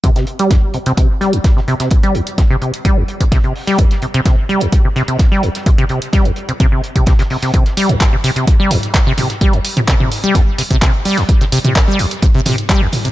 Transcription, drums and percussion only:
0.04 kick loud
0.04 closed hi-hat medium
0.16 snare medium
0.16 closed hi-hat soft
0.27 closed hi-hat medium
0.39 closed hi-hat medium
0.51 kick loud
0.51 snare loud
0.51 closed hi-hat medium
0.74 closed hi-hat medium
0.86 closed hi-hat soft
0.97 kick loud
0.97 closed hi-hat medium
1.21 snare soft
1.21 closed hi-hat medium
1.33 closed hi-hat soft
1.44 kick loud
1.44 snare loud
1.44 closed hi-hat medium
1.57 snare soft
1.68 closed hi-hat medium
1.80 snare soft
1.80 closed hi-hat medium
1.91 kick loud
1.91 closed hi-hat medium
2.03 closed hi-hat soft
2.15 closed hi-hat medium
2.27 closed hi-hat medium
2.38 kick loud
2.38 snare loud
2.38 closed hi-hat medium
2.62 closed hi-hat medium
2.74 closed hi-hat medium
2.85 kick loud
2.85 closed hi-hat medium
3.08 closed hi-hat medium
3.21 kick medium
3.21 closed hi-hat medium
3.32 kick loud
3.32 snare loud
3.32 closed hi-hat medium
3.44 closed hi-hat soft
3.56 open hi-hat medium
3.67 snare soft
3.67 closed hi-hat medium
3.78 kick loud
3.78 closed hi-hat medium
3.91 snare medium
3.91 closed hi-hat soft
4.02 closed hi-hat medium
4.14 closed hi-hat soft
4.25 kick loud
4.25 snare loud
4.25 closed hi-hat medium
4.49 closed hi-hat medium
4.61 closed hi-hat soft
4.72 kick loud
4.72 closed hi-hat medium
4.96 snare soft
4.96 closed hi-hat medium
5.08 closed hi-hat soft
5.19 kick loud
5.19 snare loud
5.19 closed hi-hat medium
5.32 snare soft
5.43 closed hi-hat medium
5.55 snare medium
5.55 closed hi-hat soft
5.66 kick loud
5.66 closed hi-hat medium
5.78 closed hi-hat soft
5.89 closed hi-hat medium
6.02 closed hi-hat soft
6.13 kick loud
6.13 snare loud
6.13 closed hi-hat medium
6.25 closed hi-hat soft
6.36 closed hi-hat medium
6.49 closed hi-hat soft
6.60 kick loud
6.60 closed hi-hat medium
6.84 closed hi-hat medium
6.96 kick medium
6.96 closed hi-hat soft
7.06 kick loud
7.06 snare loud
7.06 closed hi-hat medium
7.19 snare loud
7.19 closed hi-hat medium
7.30 open hi-hat medium
7.42 snare soft
7.42 closed hi-hat soft
7.54 kick loud
7.54 closed hi-hat medium
7.66 snare medium
7.66 closed hi-hat soft
7.77 closed hi-hat medium
7.77 open hi-hat loud
7.89 closed hi-hat soft
7.89 mid tom medium
8.01 kick loud
8.01 snare loud
8.01 clap loud
8.01 closed hi-hat medium
8.24 closed hi-hat medium
8.24 open hi-hat medium
8.36 closed hi-hat medium
8.36 closed hi-hat soft
8.47 kick loud
8.47 closed hi-hat medium
8.71 snare soft
8.71 closed hi-hat medium
8.71 mid tom medium
8.71 open hi-hat loud
8.83 closed hi-hat soft
8.94 kick loud
8.94 snare loud
8.94 clap loud
8.94 closed hi-hat medium
9.06 snare soft
9.18 closed hi-hat medium
9.18 mid tom medium
9.18 open hi-hat medium
9.30 snare medium
9.30 closed hi-hat soft
9.41 kick loud
9.41 closed hi-hat medium
9.53 closed hi-hat soft
9.65 closed hi-hat medium
9.65 open hi-hat loud
9.77 closed hi-hat medium
9.77 mid tom loud
9.87 kick loud
9.87 snare loud
9.87 clap loud
9.87 closed hi-hat medium
10.00 mid tom medium
10.12 closed hi-hat medium
10.12 open hi-hat medium
10.24 closed hi-hat medium
10.35 kick loud
10.35 closed hi-hat medium
10.58 closed hi-hat medium
10.58 open hi-hat loud
10.71 kick medium
10.71 closed hi-hat medium
10.81 kick loud
10.81 snare loud
10.81 clap loud
10.81 closed hi-hat medium
10.94 closed hi-hat soft
11.05 open hi-hat medium
11.17 snare medium
11.17 closed hi-hat medium
11.29 kick loud
11.29 closed hi-hat medium
11.41 snare medium
11.41 closed hi-hat soft
11.52 closed hi-hat medium
11.52 open hi-hat loud
11.65 closed hi-hat medium
11.65 mid tom medium
11.75 kick loud
11.75 snare loud
11.75 clap loud
11.75 closed hi-hat medium
11.99 closed hi-hat medium
11.99 open hi-hat medium
12.11 closed hi-hat soft
12.11 closed hi-hat medium
12.22 kick loud
12.22 closed hi-hat medium
12.46 snare loud
12.46 closed hi-hat medium
12.46 mid tom medium
12.46 open hi-hat loud
12.58 closed hi-hat medium
12.69 kick loud
12.69 snare loud
12.69 clap loud
12.69 closed hi-hat medium
12.82 snare soft
12.93 closed hi-hat medium
12.93 mid tom medium
12.93 open hi-hat medium
13.05 closed hi-hat medium

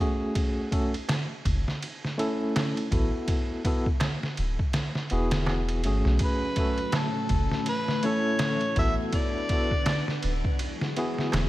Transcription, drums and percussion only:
0.35 kick loud
0.35 ride medium
0.72 kick loud
0.72 ride medium
0.94 ride soft
1.09 snare loud
1.09 ride medium
1.09 darbuka tek medium
1.45 kick medium
1.45 ride medium
1.68 snare soft
1.83 ride medium
2.05 snare soft
2.19 ride medium
2.56 snare loud
2.56 ride medium
2.56 darbuka tek medium
2.77 ride soft
2.92 kick medium
2.92 ride medium
3.28 kick loud
3.28 ride medium
3.65 kick loud
3.65 ride medium
3.86 kick medium
4.00 snare loud
4.00 ride medium
4.00 darbuka tek medium
4.23 snare soft
4.37 ride medium
4.59 kick medium
4.73 snare loud
4.73 ride medium
4.95 snare soft
5.10 ride medium
5.31 snare loud
5.31 ride medium
5.47 snare soft
5.47 darbuka tek medium
5.69 ride medium
5.84 ride medium
6.05 snare soft
6.19 kick loud
6.19 ride medium
6.56 kick medium
6.56 ride medium
6.78 ride soft
6.92 snare loud
6.92 ride medium
6.92 darbuka tek medium
7.29 kick medium
7.29 ride medium
7.51 snare soft
7.66 ride medium
7.88 snare soft
8.03 ride medium
8.39 snare loud
8.39 ride medium
8.39 darbuka tek medium
8.61 ride soft
8.76 kick medium
8.76 ride medium
9.13 kick loud
9.13 ride medium
9.49 kick loud
9.49 ride medium
9.71 kick medium
9.86 snare loud
9.86 ride medium
9.86 darbuka tek medium
10.08 snare soft
10.23 ride medium
10.45 kick medium
10.59 ride medium
10.81 snare soft
10.96 ride medium
11.18 snare soft
11.32 snare loud
11.32 ride medium
11.32 darbuka tek medium

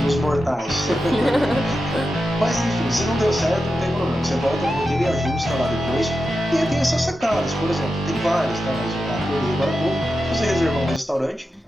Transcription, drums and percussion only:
0.08 cajon bass medium
0.70 cajon bass loud
0.92 cajon slap loud
1.52 cajon bass loud
1.73 cajon bass loud
2.57 cajon slap medium
2.97 cajon bass medium
3.18 cajon bass medium
3.38 cajon bass loud
4.23 cajon slap loud
4.42 cajon bass loud
5.04 cajon bass medium
5.45 cajon bass loud
5.88 cajon slap loud
6.28 cajon bass loud
6.69 cajon bass loud
7.32 cajon bass loud
7.55 cajon slap loud
8.15 cajon bass medium
9.22 cajon slap loud
10.02 cajon bass loud
10.88 cajon slap loud

